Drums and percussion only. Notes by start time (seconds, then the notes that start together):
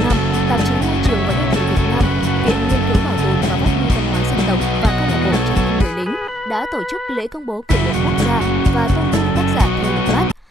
0.10 kick, open hi-hat, crash, shaker
0.34 shaker
0.47 shaker
0.58 snare, open hi-hat, shaker
0.82 shaker
0.93 shaker
1.05 kick, open hi-hat, shaker
1.30 shaker
1.42 shaker
1.51 snare, open hi-hat, shaker
1.76 kick, shaker
2.00 kick, open hi-hat, shaker
2.23 shaker
2.35 shaker
2.46 snare, open hi-hat, shaker
2.69 kick, shaker
2.82 shaker
2.94 kick, open hi-hat, shaker
3.18 shaker
3.30 shaker
3.42 snare, open hi-hat, shaker
3.66 kick, shaker
3.90 kick, crash, shaker
4.14 shaker
4.26 shaker
4.37 snare, open hi-hat, shaker
4.61 shaker
4.74 shaker
4.85 kick, open hi-hat, shaker
5.09 shaker
5.22 shaker
5.33 snare, open hi-hat, shaker
5.56 kick, shaker
5.80 kick, crash
7.70 kick, crash, shaker
7.94 shaker
8.07 shaker
8.18 snare, crash, shaker
8.41 shaker
8.65 kick, crash, shaker
8.77 shaker
8.88 kick, shaker
9.01 snare, shaker
9.12 snare, crash, shaker
9.36 shaker
9.60 kick, crash, shaker
9.84 shaker
9.95 shaker
10.06 snare, crash, shaker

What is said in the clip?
Nam, Tạp chí Môi trường và Đô thị Việt Nam, Viện Nghiên cứu Bảo tồn và Phát huy Văn hóa Dân tộc và Câu lạc bộ Trái tim người lính đã tổ chức lễ công bố kỷ lục quốc gia và tôn vinh tác giả thơ Lục Bát–